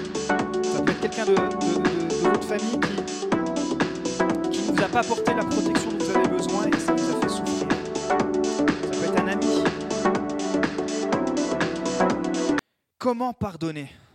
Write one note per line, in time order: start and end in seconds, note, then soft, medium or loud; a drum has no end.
0.00 0.11 E2 medium
0.00 0.26 G3 medium
0.00 0.26 A3 medium
0.00 0.26 D4 medium
0.00 0.26 F#4 loud
0.05 closed hi-hat medium
0.15 0.55 D2 medium
0.15 0.19 A4 medium
0.15 open hi-hat loud
0.29 1.34 G3 medium
0.29 1.34 A3 medium
0.29 1.34 D4 medium
0.29 0.36 F#4 medium
0.29 1.35 F#4 loud
0.29 closed hi-hat soft
0.39 0.43 D4 medium
0.39 kick loud
0.39 closed hi-hat medium
0.54 0.61 E2 medium
0.54 0.61 F#4 medium
0.54 closed hi-hat medium
0.63 open hi-hat loud
0.78 0.96 E2 medium
0.78 0.81 D4 loud
0.78 closed hi-hat soft
0.88 kick loud
0.88 snare loud
0.88 closed hi-hat medium
1.02 1.10 E2 loud
1.02 1.07 F#4 medium
1.02 closed hi-hat medium
1.12 open hi-hat loud
1.27 1.30 G4 medium
1.27 closed hi-hat soft
1.37 1.70 E2 loud
1.37 2.21 G3 medium
1.37 2.21 A3 medium
1.37 1.41 D4 medium
1.37 2.21 D4 medium
1.37 2.21 F#4 loud
1.37 kick loud
1.37 closed hi-hat medium
1.51 closed hi-hat medium
1.61 1.68 D4 loud
1.61 open hi-hat loud
1.76 2.06 E2 medium
1.76 closed hi-hat soft
1.85 1.90 F#4 loud
1.85 kick loud
1.85 snare loud
1.85 closed hi-hat medium
2.00 closed hi-hat medium
2.10 2.50 D2 medium
2.10 2.14 A4 medium
2.10 open hi-hat loud
2.24 3.29 G3 medium
2.24 3.30 A3 medium
2.24 3.30 D4 medium
2.24 2.31 F#4 medium
2.24 3.30 F#4 loud
2.24 closed hi-hat soft
2.34 2.38 D4 medium
2.34 kick loud
2.34 closed hi-hat medium
2.49 2.56 E2 medium
2.49 2.56 F#4 medium
2.49 closed hi-hat medium
2.59 open hi-hat loud
2.73 2.91 E2 medium
2.73 2.76 D4 loud
2.73 closed hi-hat soft
2.83 kick loud
2.83 snare loud
2.83 closed hi-hat medium
2.98 3.05 E2 loud
2.98 3.02 F#4 medium
2.98 closed hi-hat medium
3.08 open hi-hat loud
3.22 3.25 G4 medium
3.22 closed hi-hat soft
3.32 3.65 D2 medium
3.32 4.16 F#3 medium
3.32 4.16 B3 medium
3.32 4.16 C4 medium
3.32 3.36 D4 medium
3.32 4.16 E4 loud
3.32 kick loud
3.32 closed hi-hat medium
3.46 closed hi-hat soft
3.56 3.63 D4 loud
3.56 open hi-hat loud
3.71 4.02 D2 medium
3.71 closed hi-hat soft
3.81 3.85 F#4 medium
3.81 kick loud
3.81 snare loud
3.81 closed hi-hat medium
3.95 closed hi-hat soft
4.05 4.46 C2 medium
4.05 4.09 B4 medium
4.05 open hi-hat loud
4.19 5.25 F#3 medium
4.19 5.25 B3 medium
4.19 5.25 C4 medium
4.19 5.25 E4 loud
4.19 4.26 F#4 medium
4.19 closed hi-hat soft
4.29 4.33 D4 medium
4.29 kick loud
4.29 closed hi-hat medium
4.44 4.52 D2 medium
4.44 4.51 F#4 medium
4.44 closed hi-hat medium
4.54 open hi-hat loud
4.68 4.86 D2 medium
4.68 4.71 D4 loud
4.68 closed hi-hat soft
4.78 kick loud
4.78 snare loud
4.78 closed hi-hat medium
4.93 5.00 D2 medium
4.93 4.97 F#4 medium
4.93 closed hi-hat soft
5.03 open hi-hat loud
5.17 5.20 A4 medium
5.17 closed hi-hat soft
5.27 5.61 D2 loud
5.27 6.11 F#3 medium
5.27 6.11 B3 medium
5.27 6.11 C4 medium
5.27 5.31 D4 medium
5.27 6.11 E4 loud
5.27 kick loud
5.27 closed hi-hat medium
5.41 closed hi-hat medium
5.51 5.58 D4 loud
5.51 open hi-hat loud
5.66 5.96 D2 medium
5.66 closed hi-hat soft
5.76 5.80 F#4 loud
5.76 kick loud
5.76 snare loud
5.76 closed hi-hat medium
5.90 closed hi-hat soft
6.00 6.11 C2 medium
6.00 6.04 B4 medium
6.00 open hi-hat loud
6.14 6.85 F#3 medium
6.14 6.85 B3 medium
6.14 6.85 C4 medium
6.14 6.85 E4 loud
6.14 6.22 F#4 medium
6.14 closed hi-hat soft
6.24 6.29 D4 medium
6.24 kick loud
6.24 closed hi-hat medium
6.39 6.57 D2 loud
6.39 6.46 F#4 medium
6.39 closed hi-hat soft
6.49 6.56 F#4 medium
6.49 open hi-hat loud
6.63 6.81 D1 loud
6.63 6.68 D4 medium
6.63 closed hi-hat soft
6.73 kick loud
6.73 snare loud
6.73 closed hi-hat medium
6.88 7.18 A1 medium
6.88 7.20 F#3 loud
6.88 7.20 B3 medium
6.88 7.20 C4 medium
6.88 7.20 E4 loud
6.88 6.91 F#4 medium
6.88 closed hi-hat soft
6.98 open hi-hat loud
7.12 7.17 A4 medium
7.12 closed hi-hat soft
7.22 7.56 E2 loud
7.22 8.06 G3 medium
7.22 11.08 G3 medium
7.22 8.06 A3 medium
7.22 12.59 D4 medium
7.22 7.26 D4 medium
7.22 8.06 D4 medium
7.22 11.08 F#4 medium
7.22 8.07 F#4 loud
7.22 11.08 A4 medium
7.22 12.59 E5 medium
7.22 kick loud
7.22 closed hi-hat medium
7.37 closed hi-hat soft
7.46 7.53 D4 loud
7.46 open hi-hat loud
7.61 7.92 E2 medium
7.61 closed hi-hat soft
7.71 7.75 F#4 loud
7.71 kick loud
7.71 snare loud
7.71 closed hi-hat medium
7.85 closed hi-hat soft
7.95 8.36 D2 medium
7.95 7.99 A4 medium
7.95 open hi-hat loud
8.10 9.15 G3 medium
8.10 9.15 A3 medium
8.10 9.15 D4 medium
8.10 8.17 F#4 medium
8.10 9.15 F#4 loud
8.10 closed hi-hat soft
8.20 8.24 D4 medium
8.20 kick loud
8.20 closed hi-hat medium
8.34 8.42 E2 medium
8.34 8.41 F#4 medium
8.34 closed hi-hat medium
8.44 open hi-hat loud
8.59 8.76 E2 medium
8.59 8.61 D4 loud
8.59 closed hi-hat soft
8.68 kick loud
8.68 snare loud
8.68 closed hi-hat medium
8.83 8.91 E2 loud
8.83 8.88 F#4 medium
8.83 closed hi-hat soft
8.93 open hi-hat loud
9.07 9.10 G4 medium
9.07 closed hi-hat soft
9.17 9.51 E2 loud
9.17 10.01 G3 medium
9.17 10.01 A3 medium
9.17 9.21 D4 medium
9.17 10.02 D4 medium
9.17 10.02 F#4 loud
9.17 kick loud
9.17 closed hi-hat medium
9.32 closed hi-hat medium
9.42 9.48 D4 loud
9.42 open hi-hat loud
9.56 9.87 E2 loud
9.56 closed hi-hat soft
9.66 9.70 F#4 loud
9.66 kick loud
9.66 snare loud
9.66 closed hi-hat medium
9.81 closed hi-hat medium
9.90 10.31 D2 medium
9.90 9.95 A4 medium
9.90 open hi-hat loud
10.05 11.10 G3 medium
10.05 11.10 A3 medium
10.05 11.10 D4 medium
10.05 10.12 F#4 medium
10.05 11.10 F#4 loud
10.05 closed hi-hat soft
10.15 10.19 D4 medium
10.15 kick loud
10.15 closed hi-hat medium
10.29 10.37 E2 medium
10.29 10.36 F#4 medium
10.29 closed hi-hat medium
10.39 open hi-hat loud
10.54 10.71 E2 medium
10.54 10.57 D4 loud
10.54 closed hi-hat soft
10.64 kick loud
10.64 snare loud
10.64 closed hi-hat medium
10.78 10.86 E2 loud
10.78 10.83 F#4 medium
10.78 closed hi-hat medium
10.88 open hi-hat loud
11.03 11.05 G4 medium
11.03 closed hi-hat soft
11.12 11.46 D2 medium
11.12 11.96 F#3 medium
11.12 11.97 B3 medium
11.12 11.97 C4 medium
11.12 11.16 D4 medium
11.12 11.97 E4 loud
11.12 12.59 F#4 medium
11.12 12.59 B4 medium
11.12 kick loud
11.12 closed hi-hat medium
11.27 closed hi-hat medium
11.37 11.44 D4 loud
11.37 open hi-hat loud
11.51 11.82 D2 medium
11.51 closed hi-hat soft
11.61 11.65 F#4 loud
11.61 kick loud
11.61 snare loud
11.61 closed hi-hat medium
11.76 closed hi-hat medium
11.86 12.26 C2 medium
11.86 11.90 B4 medium
11.86 open hi-hat loud
12.00 12.59 F#3 medium
12.00 12.59 B3 medium
12.00 12.59 C4 medium
12.00 12.59 E4 loud
12.00 12.07 F#4 medium
12.00 closed hi-hat soft
12.10 12.14 D4 medium
12.10 kick loud
12.10 closed hi-hat medium
12.24 12.32 D2 medium
12.24 12.31 F#4 medium
12.24 closed hi-hat medium
12.34 open hi-hat medium
12.49 12.59 D2 medium
12.49 12.52 D4 loud
12.49 closed hi-hat soft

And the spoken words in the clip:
Ça peut être quelqu'un de, votre famille qui, qui ne vous a pas apporté la protection dont vous avez besoin et ça vous a fait souffrir. Ça peut être un ami. Comment pardonner